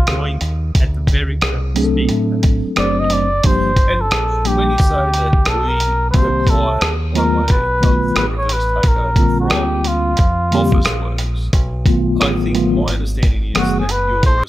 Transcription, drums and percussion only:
0.07 cross-stick, closed hi-hat
0.41 closed hi-hat
0.75 kick, closed hi-hat
1.07 kick, closed hi-hat
1.41 cross-stick, closed hi-hat
1.76 closed hi-hat
2.09 closed hi-hat
2.43 kick, closed hi-hat
2.76 cross-stick, closed hi-hat
3.10 closed hi-hat
3.43 kick, closed hi-hat
3.76 kick, closed hi-hat
4.11 cross-stick, closed hi-hat
4.45 closed hi-hat
4.78 kick, closed hi-hat
5.14 closed hi-hat
5.33 kick
5.45 cross-stick, closed hi-hat
5.80 closed hi-hat
6.14 kick, closed hi-hat
6.47 kick, closed hi-hat
6.81 cross-stick, closed hi-hat
7.15 closed hi-hat
7.48 kick, closed hi-hat
7.83 kick, closed hi-hat
8.16 cross-stick, closed hi-hat
8.49 closed hi-hat
8.83 kick, closed hi-hat
9.16 kick, closed hi-hat
9.50 cross-stick, closed hi-hat
9.84 closed hi-hat
10.17 kick, closed hi-hat
10.52 closed hi-hat
10.72 kick
10.85 cross-stick, closed hi-hat
11.18 closed hi-hat
11.53 kick, closed hi-hat
11.86 kick, closed hi-hat
12.21 cross-stick, closed hi-hat
12.55 closed hi-hat
12.88 closed hi-hat
13.23 kick, closed hi-hat
13.55 cross-stick, closed hi-hat
13.89 closed hi-hat
14.23 kick, closed hi-hat

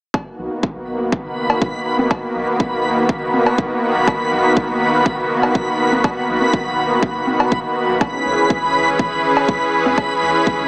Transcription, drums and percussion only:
0.14 kick, cowbell
0.63 kick
1.12 kick
1.50 cowbell
1.62 kick
1.99 high conga
2.11 kick, cowbell
2.60 kick
3.09 kick
3.34 high conga
3.46 cowbell
3.58 kick
4.08 kick, cowbell
4.57 kick
5.06 kick
5.43 cowbell
5.55 kick
5.92 high conga
6.04 kick, cowbell
6.42 high conga
6.53 kick
7.03 kick
7.27 high conga
7.40 cowbell
7.52 kick
8.01 kick, cowbell
8.50 kick
8.99 kick
9.37 cowbell
9.49 kick
9.86 high conga
9.98 kick, cowbell
10.47 kick

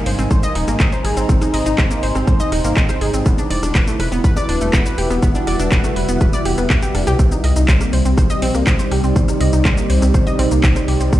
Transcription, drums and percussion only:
0.06 open hi-hat
0.18 shaker
0.31 kick, cross-stick, shaker
0.43 shaker
0.55 open hi-hat
0.68 cross-stick, shaker
0.80 kick, clap, shaker
0.92 shaker
1.05 cross-stick, open hi-hat
1.17 shaker
1.29 kick, shaker
1.42 cross-stick, shaker
1.54 open hi-hat
1.66 shaker
1.78 kick, cross-stick, clap, shaker
1.91 shaker
2.03 open hi-hat
2.15 cross-stick, shaker
2.27 kick, shaker
2.40 shaker
2.52 cross-stick, open hi-hat
2.64 shaker
2.77 kick, clap, shaker
2.89 cross-stick, shaker
3.01 open hi-hat
3.14 shaker
3.26 kick, cross-stick, shaker
3.38 shaker
3.50 open hi-hat
3.63 cross-stick, shaker
3.75 kick, clap, shaker
3.87 shaker
4.00 cross-stick, open hi-hat
4.12 shaker
4.24 kick, shaker
4.37 cross-stick, shaker
4.49 open hi-hat
4.61 shaker
4.73 kick, cross-stick, clap, shaker
4.86 shaker
4.98 open hi-hat
5.10 cross-stick, shaker
5.23 kick, shaker
5.35 shaker
5.47 cross-stick, open hi-hat
5.60 shaker
5.72 kick, clap, shaker
5.84 cross-stick, shaker
5.96 open hi-hat
6.09 shaker
6.21 kick, cross-stick, shaker
6.33 shaker
6.45 open hi-hat
6.58 cross-stick, shaker
6.70 kick, clap, shaker
6.82 shaker
6.95 cross-stick, open hi-hat
7.07 shaker
7.19 kick, shaker
7.32 shaker
7.44 cross-stick, open hi-hat
7.56 shaker
7.68 kick, clap, shaker
7.81 cross-stick, shaker
7.93 open hi-hat
8.05 shaker
8.18 kick, cross-stick, shaker
8.30 shaker
8.42 open hi-hat
8.55 cross-stick, shaker
8.67 kick, clap, shaker
8.79 shaker
8.91 cross-stick, open hi-hat
9.04 shaker
9.16 kick, shaker
9.28 cross-stick, shaker
9.41 open hi-hat
9.53 shaker
9.65 kick, cross-stick, clap, shaker
9.77 shaker
9.90 open hi-hat
10.02 cross-stick, shaker
10.14 kick, shaker
10.27 shaker
10.39 cross-stick, open hi-hat
10.51 shaker
10.63 kick, clap, shaker
10.76 cross-stick, shaker
10.88 open hi-hat
11.01 shaker
11.13 kick, cross-stick, shaker

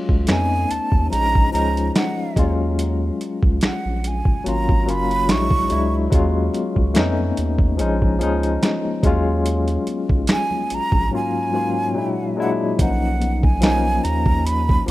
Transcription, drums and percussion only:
0.09 kick
0.27 finger snap, snare, closed hi-hat
0.71 closed hi-hat
0.92 kick
1.13 closed hi-hat
1.35 kick
1.55 closed hi-hat
1.77 closed hi-hat
1.96 finger snap, snare, closed hi-hat
2.36 kick, closed hi-hat
2.79 closed hi-hat
3.21 closed hi-hat
3.43 kick
3.61 finger snap, snare, closed hi-hat
4.04 closed hi-hat
4.25 kick
4.46 closed hi-hat
4.69 kick
4.89 closed hi-hat
5.11 closed hi-hat
5.29 finger snap, snare, closed hi-hat
5.50 kick
5.70 closed hi-hat
6.12 kick, closed hi-hat
6.54 closed hi-hat, muted conga, high conga
6.76 kick
6.95 finger snap, snare, closed hi-hat
7.17 high conga, low conga
7.36 closed hi-hat, muted conga
7.59 kick, low conga
7.79 closed hi-hat, muted conga
8.02 kick
8.19 closed hi-hat, muted conga, high conga
8.43 closed hi-hat
8.62 finger snap, snare, closed hi-hat, high conga
8.85 high conga
9.03 kick, closed hi-hat, muted conga, low conga
9.46 closed hi-hat, muted conga
9.68 closed hi-hat
9.87 closed hi-hat, high conga
10.09 kick
10.27 finger snap, snare, closed hi-hat, muted conga
10.51 high conga, low conga
10.70 closed hi-hat, muted conga
10.92 kick, low conga
12.79 kick, closed hi-hat, muted conga
13.20 closed hi-hat, high conga
13.43 kick
13.62 finger snap, snare, closed hi-hat, muted conga
13.84 high conga
14.03 closed hi-hat, muted conga
14.26 kick, low conga
14.47 closed hi-hat
14.69 kick
14.86 muted conga, high conga

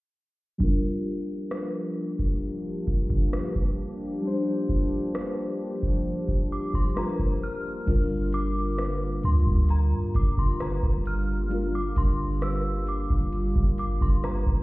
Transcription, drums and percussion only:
0.60 kick
1.51 cross-stick
2.19 kick
2.87 kick
3.10 kick
3.33 cross-stick
3.56 kick
4.69 kick
5.15 cross-stick
5.83 kick
6.28 kick
6.74 kick
6.97 cross-stick
7.19 kick
7.87 kick, closed hi-hat, crash
8.33 closed hi-hat
8.78 cross-stick, closed hi-hat
9.23 closed hi-hat
9.46 kick
9.69 closed hi-hat
10.14 kick, closed hi-hat
10.37 kick
10.60 cross-stick, closed hi-hat
10.83 kick
11.06 closed hi-hat
11.51 closed hi-hat
11.96 kick, closed hi-hat
12.42 cross-stick, closed hi-hat
12.87 closed hi-hat
13.10 kick
13.32 closed hi-hat
13.55 kick
13.78 closed hi-hat
14.01 kick
14.23 cross-stick, closed hi-hat
14.46 kick

